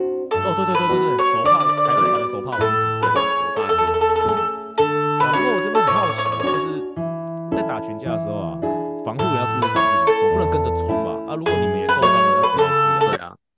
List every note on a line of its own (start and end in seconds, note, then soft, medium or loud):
0.00 0.22 C4 soft
0.00 0.22 D4 soft
0.00 0.22 F#4 medium
0.31 0.87 G2 medium
0.31 0.71 A4 medium
0.75 1.15 B4 medium
0.89 1.33 G3 soft
0.89 1.34 B3 soft
0.89 1.34 F#4 medium
1.18 1.42 C#5 medium
1.44 1.99 D3 medium
1.44 1.51 D5 medium
1.52 1.59 D5 medium
1.60 1.68 D5 medium
1.69 1.76 D5 medium
1.77 1.83 D5 medium
1.85 1.89 D5 soft
1.90 1.97 D5 medium
1.98 2.46 G3 soft
1.98 2.46 B3 soft
1.98 2.47 F#4 soft
1.98 2.04 D5 soft
2.05 2.13 D5 medium
2.15 2.22 D5 medium
2.52 2.58 B4 medium
2.58 3.13 A2 medium
2.58 3.00 A4 medium
3.03 3.14 B4 medium
3.14 3.59 A3 soft
3.14 3.59 C#4 soft
3.14 3.59 G#4 soft
3.14 3.55 C#5 medium
3.56 3.68 A4 medium
3.69 4.24 E2 soft
3.69 3.77 A4 medium
3.78 3.85 A4 soft
3.87 3.93 A4 soft
3.94 4.00 A4 soft
4.01 4.07 A4 soft
4.10 4.14 A4 soft
4.16 4.19 A4 soft
4.21 4.69 A3 soft
4.21 4.27 A4 soft
4.26 4.69 C#4 soft
4.26 4.69 G#4 soft
4.26 4.36 A4 soft
4.37 4.44 A4 soft
4.78 5.33 D3 medium
4.78 5.18 A4 medium
5.20 5.33 B4 medium
5.33 5.78 C#4 soft
5.33 5.79 D4 soft
5.33 5.79 F#4 soft
5.33 5.73 C#5 medium
5.75 5.87 A4 medium
5.87 6.41 A2 medium
5.87 5.94 C#5 medium
5.96 6.02 C#5 medium
6.03 6.08 C#5 medium
6.10 6.17 C#5 soft
6.18 6.24 C#5 medium
6.25 6.31 C#5 medium
6.32 6.38 C#5 soft
6.40 6.86 C#4 soft
6.40 6.86 D4 soft
6.40 6.45 C#5 soft
6.44 6.87 F#4 soft
6.44 6.52 C#5 soft
6.54 6.61 C#5 medium
6.96 7.50 E3 medium
7.51 7.95 C#4 soft
7.51 7.96 E4 soft
7.51 7.96 A4 medium
8.05 8.60 E3 medium
8.62 9.07 D4 soft
8.62 9.07 E4 soft
8.62 9.07 G#4 soft
9.18 9.72 A2 medium
9.18 9.58 A4 medium
9.62 9.73 B4 medium
9.74 10.19 A3 soft
9.74 10.19 C#4 soft
9.74 10.19 E4 soft
9.74 10.03 C#5 medium
10.07 11.16 A4 medium
10.30 10.86 E2 medium
10.88 11.34 A3 soft
10.88 11.34 C#4 soft
10.88 11.34 E4 soft
11.46 11.99 F#2 medium
11.46 11.89 G#4 medium
11.89 11.94 B4 medium
12.01 12.45 F#3 soft
12.01 12.45 G#3 soft
12.01 12.45 A3 soft
12.01 12.41 C#5 medium
12.43 12.56 B4 medium
12.56 13.09 C#3 medium
12.56 12.97 A4 medium
13.01 13.11 A4 medium
13.11 13.16 F#3 soft
13.11 13.16 G#3 soft
13.11 13.16 A3 soft